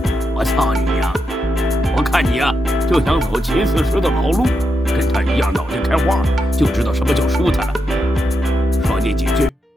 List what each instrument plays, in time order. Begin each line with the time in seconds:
0.04 analog synth bass A1, hollow-body jazz guitar C4 E4 G4 A4 E5, kick, cabasa
0.21 cabasa
0.45 hollow-body jazz guitar C4 E4 G4 A4 E5, cabasa
0.61 cabasa
0.75 cabasa, low woodblock
0.87 hollow-body jazz guitar C4 E4 G4 A4 E5
1.03 cabasa, low woodblock
1.15 kick, cross-stick, cabasa
1.28 hollow-body jazz guitar C4 E4 G4 A4 E5, cabasa
1.43 analog synth bass A1
1.55 hollow-body jazz guitar C4 E4 G4 A4 E5, cabasa
1.71 cabasa
1.83 hollow-body jazz guitar C4 E4 G4 A4 G5, kick, cabasa
1.98 low woodblock
2.13 cabasa
2.23 hollow-body jazz guitar C4 E4 G4 A4 E5, kick, cabasa
2.40 cabasa
2.65 hollow-body jazz guitar C4 E4 G4 A4 E5, cabasa
2.81 cabasa
2.94 cabasa, low woodblock
3.05 analog synth bass E1, hollow-body jazz guitar C4 E4 G4 A4 E5, kick
3.21 cabasa, low woodblock
3.35 cross-stick, cabasa
3.48 hollow-body jazz guitar C4 E4 G4 A4 E5, cabasa
3.62 analog synth bass A1
3.75 hollow-body jazz guitar C4 E4 G4 A4 E5, kick, cabasa
3.91 cabasa
4.02 hollow-body jazz guitar C4 E4 G4 A4 G5, cabasa
4.33 cabasa
4.44 analog synth bass C2, hollow-body jazz guitar C4 E4 G4 B4 D5, kick, cabasa
4.60 cabasa
4.85 hollow-body jazz guitar C4 E4 G4 B4 D5, cabasa
5.01 cabasa
5.14 cabasa, low woodblock
5.26 hollow-body jazz guitar C4 E4 G4 B4 D5
5.42 cabasa, low woodblock
5.55 kick, cross-stick, cabasa
5.69 hollow-body jazz guitar C4 E4 G4 B4 D5, cabasa
5.82 analog synth bass C2
5.95 hollow-body jazz guitar C4 E4 G4 B4 D5, cabasa
6.11 cabasa
6.24 hollow-body jazz guitar C4 E4 G4 B4 E5, kick, cabasa
6.38 low woodblock
6.53 cabasa
6.64 hollow-body jazz guitar C4 E4 G4 B4 D5, kick, cabasa
6.81 cabasa
7.05 hollow-body jazz guitar C4 E4 G4 B4 D5, cabasa
7.21 cabasa
7.35 cabasa, low woodblock
7.46 analog synth bass G1, hollow-body jazz guitar C4 E4 G4 B4 D5, kick
7.62 cabasa, low woodblock
7.75 cross-stick, cabasa
7.88 hollow-body jazz guitar C4 E4 G4 B4 D5, cabasa
8.02 analog synth bass C2
8.15 hollow-body jazz guitar C4 E4 G4 B4 D5, kick, cabasa
8.31 cabasa
8.42 hollow-body jazz guitar C4 E4 G4 B4 E5, cabasa
8.73 cabasa
8.84 analog synth bass A1, hollow-body jazz guitar C4 E4 G4 A4 E5, kick, cabasa
9.00 cabasa
9.26 hollow-body jazz guitar C4 E4 G4 A4 E5, cabasa
9.41 cabasa